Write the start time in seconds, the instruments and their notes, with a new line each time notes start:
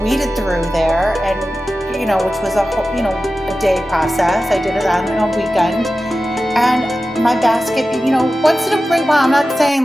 Already playing: analog synth bass E1, upright piano D4, string quartet D4 E4 A4 E5 A5, violin B4
0.11 upright piano G4, string quartet B5, closed hi-hat
0.24 closed hi-hat
0.37 upright piano D4, closed hi-hat
0.50 closed hi-hat
0.63 upright piano B4, closed hi-hat
0.76 string quartet G4, closed hi-hat
0.89 upright piano D4, violin D5, closed hi-hat
1.02 closed hi-hat
1.15 upright piano B4, closed hi-hat
1.28 closed hi-hat
1.41 upright piano D4, closed hi-hat
1.54 closed hi-hat
1.67 upright piano G4, closed hi-hat
1.81 closed hi-hat
1.94 upright piano D4, violin E5, closed hi-hat
2.07 closed hi-hat
2.20 upright piano B4, closed hi-hat
2.33 closed hi-hat
2.46 upright piano D4, closed hi-hat
2.59 closed hi-hat
2.72 upright piano B4, closed hi-hat
2.85 closed hi-hat
2.98 upright piano D4, violin G5, closed hi-hat
3.11 closed hi-hat
3.24 upright piano G4, closed hi-hat
3.37 closed hi-hat
3.50 upright piano D4, closed hi-hat
3.63 closed hi-hat
3.76 upright piano B4, closed hi-hat
3.89 closed hi-hat
4.02 analog synth bass E1, string quartet A3, upright piano E4, violin F#5, closed hi-hat
4.15 closed hi-hat
4.28 upright piano C5, closed hi-hat
4.38 string quartet C5, closed hi-hat
4.54 upright piano E4, closed hi-hat
4.68 closed hi-hat
4.80 upright piano A4, closed hi-hat
4.94 closed hi-hat
5.06 upright piano E4, violin E5, closed hi-hat
5.20 closed hi-hat
5.33 upright piano C5, closed hi-hat
5.46 closed hi-hat
5.59 upright piano E4, closed hi-hat
5.72 closed hi-hat
5.85 upright piano C5, closed hi-hat
5.98 closed hi-hat
6.11 upright piano E4, violin F#5, closed hi-hat
6.24 closed hi-hat
6.37 upright piano A4, closed hi-hat
6.50 closed hi-hat
6.63 upright piano E4, closed hi-hat
6.76 closed hi-hat
6.89 upright piano C5, closed hi-hat
7.03 closed hi-hat
7.15 upright piano E4, violin E5, closed hi-hat
7.29 closed hi-hat
7.42 upright piano E4, closed hi-hat
7.55 closed hi-hat
7.68 upright piano A4, closed hi-hat
7.81 closed hi-hat
7.93 upright piano G4, closed hi-hat
8.07 closed hi-hat
8.19 analog synth bass E1, string quartet C4, upright piano E4, violin G5, closed hi-hat
8.33 closed hi-hat
8.46 string quartet G4, upright piano A4, closed hi-hat
8.59 string quartet D5, closed hi-hat
8.71 upright piano E4, closed hi-hat
8.85 closed hi-hat
8.98 upright piano C5, closed hi-hat
9.05 string quartet E5
9.11 closed hi-hat
9.24 upright piano E4, violin E5, closed hi-hat
9.37 closed hi-hat
9.50 upright piano C5, closed hi-hat
9.63 closed hi-hat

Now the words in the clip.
weeded through there and you know, which was a whole, you know, a day process. I did it on a weekend. And my basket, you know, once in a great while, I'm not saying